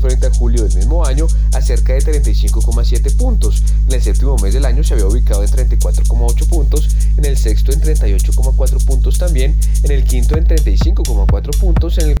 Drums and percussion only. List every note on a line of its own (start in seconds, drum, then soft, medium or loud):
0.10 shaker medium
0.23 shaker soft
0.34 shaker soft
0.57 shaker medium
0.70 shaker soft
0.81 shaker soft
1.05 shaker medium
1.18 shaker soft
1.29 shaker soft
1.53 shaker medium
1.65 shaker soft
1.76 shaker soft
2.00 shaker medium
2.13 shaker soft
2.24 shaker soft
2.48 shaker medium
2.61 shaker soft
2.72 shaker soft
2.96 shaker medium
3.08 shaker soft
3.19 shaker soft
3.43 shaker medium
3.56 shaker soft
3.67 shaker soft
3.91 shaker medium
4.04 shaker soft
4.15 shaker soft
4.38 shaker medium
4.51 shaker soft
4.62 shaker soft
4.86 shaker medium
4.99 shaker soft
5.10 shaker soft
5.34 shaker medium
5.46 shaker soft
5.57 shaker soft
5.81 shaker medium
5.94 shaker soft
6.05 shaker soft
6.29 shaker medium
6.42 shaker soft
6.53 shaker soft
6.76 shaker medium
6.89 shaker soft
7.00 shaker soft
7.24 shaker medium
7.37 shaker soft
7.48 shaker soft
7.72 shaker medium
7.84 shaker soft
7.95 shaker soft
8.19 shaker medium
8.32 shaker soft
8.43 shaker soft
8.67 shaker medium
8.80 shaker soft
8.91 shaker soft
9.15 shaker medium
9.27 shaker soft
9.38 shaker soft
9.62 shaker medium
9.75 shaker soft
9.86 shaker soft
10.10 shaker medium
10.23 shaker soft
10.34 kick loud
10.57 open hi-hat medium
10.81 kick loud
11.05 open hi-hat medium
11.29 kick loud
11.53 open hi-hat medium
11.77 kick loud
12.00 open hi-hat medium